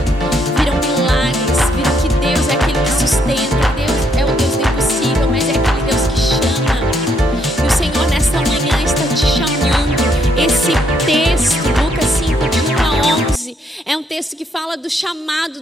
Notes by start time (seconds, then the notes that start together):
Already playing: D2 D3 D4 F4 C5
0.07 D3, kick, closed hi-hat, high conga, maracas
0.20 F3 C4 F4 A4 D5, snare
0.32 A1 D3, open hi-hat, high conga, maracas
0.46 D3, closed hi-hat, maracas
0.57 D3, kick, snare, clap, closed hi-hat, high conga, maracas
0.71 D2 F3 C4 F4 A4 D5, snare
0.82 D4, closed hi-hat, open hi-hat, maracas
0.96 F3, closed hi-hat, high conga, maracas
1.08 D2 D3 C4 F4 A4 D5, kick, closed hi-hat, maracas
1.22 C3, high conga
1.33 A3, closed hi-hat, open hi-hat, maracas
1.48 D2 D3 C4 F4 A4 D5, closed hi-hat, high conga, maracas
1.59 D3, kick, snare, clap, closed hi-hat, maracas
1.73 F3, closed hi-hat
1.84 D2 D3 C4 F4 A4 D5, clap, closed hi-hat, open hi-hat, high conga, maracas
1.98 D3, kick, closed hi-hat, maracas
2.10 D3, kick, closed hi-hat, high conga, maracas
2.24 F3 C4 F4 A4 D5
2.35 D2 D3, snare, closed hi-hat, open hi-hat, high conga, maracas
2.49 C3 C4 F4 A4 D5, snare, closed hi-hat, maracas
2.61 C3, kick, snare, clap, closed hi-hat, high conga, maracas
2.75 A1 D3 C4 F4 A4 D5, snare, closed hi-hat
2.86 D4, snare, closed hi-hat, open hi-hat, maracas
3.00 C3, snare, closed hi-hat, high conga, maracas
3.11 A1 A2 G3 A3 C4 E4 G4 A4, kick, closed hi-hat, maracas
3.26 C3, high conga
3.37 A3, snare, closed hi-hat, open hi-hat, maracas
3.51 A1 C3 G3 C4 E4 A4, closed hi-hat, high conga, maracas
3.63 A2, kick, snare, clap, closed hi-hat, maracas
3.76 G2
3.88 A1 E3 G3 C4 E4 A4, snare, closed hi-hat, open hi-hat, high conga, maracas
4.02 A2, kick, snare, closed hi-hat, maracas
4.13 A2, kick, closed hi-hat, high conga, maracas
4.27 C3 G3 C4 E4 A4, snare
4.39 E2 A2, open hi-hat, high conga, maracas
4.53 A2, closed hi-hat, maracas
4.64 A2, kick, snare, clap, closed hi-hat, high conga, maracas
4.78 A1 C3 G3 C4 E4 A4, snare
4.89 A3, closed hi-hat, open hi-hat, maracas
5.03 C3, closed hi-hat, high conga, maracas
5.15 A1 A2 G3 C4 E4 A4, kick, closed hi-hat, maracas
5.29 G2, high conga
5.40 E3, closed hi-hat, open hi-hat, maracas
5.53 A1 A2 G3 C4 E4 A4, closed hi-hat, high conga, maracas
5.66 A2, kick, snare, clap, closed hi-hat, maracas
5.80 C3, closed hi-hat
5.91 A1 A2 G3 C4 E4 A4, closed hi-hat, open hi-hat, high conga, maracas
6.05 A2, kick, closed hi-hat, maracas
6.16 A2, kick, closed hi-hat, high conga, maracas
6.31 C3 G3 C4 E4 A4
6.42 E2 A3, closed hi-hat, open hi-hat, high conga, maracas
6.56 C3, closed hi-hat, maracas
6.68 A2, kick, snare, clap, closed hi-hat, high conga, maracas
6.81 A1 G2 G3 C4 E4 A4
6.93 E3, closed hi-hat, open hi-hat, maracas
7.07 A2, snare, closed hi-hat, high conga, maracas
7.18 D2 D3 C4 D4 F4 A4 D5, kick, closed hi-hat, maracas
7.32 F3, high conga
7.44 D3, snare, closed hi-hat, open hi-hat, maracas
7.58 D2 D3 C4 F4 A4 D5, closed hi-hat, high conga, maracas
7.69 D3, kick, snare, clap, closed hi-hat, maracas
7.83 F3
7.95 D2 C4 D4 F4 A4 D5, snare, closed hi-hat, open hi-hat, high conga, maracas
8.09 F3, kick, snare, closed hi-hat, maracas
8.19 D3, kick, closed hi-hat, high conga, maracas
8.34 C3 C4 F4 A4 D5, snare
8.45 A1 A3, open hi-hat, high conga, maracas
8.59 D3, closed hi-hat, maracas
8.71 D3, kick, snare, clap, closed hi-hat, high conga, maracas
8.85 D2 F3 C4 F4 A4 D5, snare
8.96 D3, closed hi-hat, open hi-hat, maracas
9.10 D3, closed hi-hat, high conga, maracas
9.21 D2 D3 C4 F4 A4 B4 D5, kick, closed hi-hat, maracas
9.36 F3, high conga
9.47 D4, closed hi-hat, open hi-hat, maracas
9.61 D2 F3 C4 F4 A4 D5, closed hi-hat, high conga, maracas
9.73 D3, kick, snare, clap, closed hi-hat, maracas
9.86 C3, closed hi-hat
9.98 D2 A3 C4 F4 A4 D5, closed hi-hat, open hi-hat, high conga, maracas
10.12 D3, kick, closed hi-hat, maracas
10.23 D3, kick, closed hi-hat, high conga, maracas
10.37 F3 C4 F4 A4 D5
10.48 A1 E3, closed hi-hat, open hi-hat, high conga, maracas
10.63 F3 C4 F4 A4 D5, closed hi-hat, maracas
10.74 D3, kick, snare, clap, closed hi-hat, high conga, maracas
10.88 D2 D3 C4 F4 A4 D5
11.00 C3, closed hi-hat, open hi-hat, maracas
11.13 D4, snare, closed hi-hat, high conga, maracas
11.25 A1 A2 G3 A3 C4 E4 G4 A4 C5, kick, closed hi-hat, maracas
11.39 G2, high conga
11.51 E3, snare, closed hi-hat, open hi-hat, maracas
11.64 A1 A2 G3 C4 E4 A4, closed hi-hat, high conga, maracas
11.75 A2, kick, snare, clap, closed hi-hat, maracas
11.90 C3
12.01 A1 A2 G3 C4 E4 A4, snare, closed hi-hat, open hi-hat, high conga, maracas
12.15 A2, kick, snare, closed hi-hat, maracas
12.27 A2, kick, closed hi-hat, high conga, maracas
12.41 C3 G3 C4 E4 A4, snare
12.52 E2 A3, open hi-hat, high conga, maracas
12.66 C3, closed hi-hat, maracas
12.78 A2, kick, snare, clap, closed hi-hat, high conga, maracas
12.92 A1 G2 G3 C4 E4 A4, snare
13.03 E3, closed hi-hat, open hi-hat, maracas
13.17 A2, closed hi-hat, high conga, maracas
13.28 A1, kick, closed hi-hat, maracas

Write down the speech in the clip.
viram milagres, viram que Deus é aquele que sustenta, que Deus é o Deus do impossível, mas é aquele Deus que chama. E o Senhor nessa manhã está te chamando. Esse texto, Lucas 5, de 1 a 11, é um texto que fala do chamado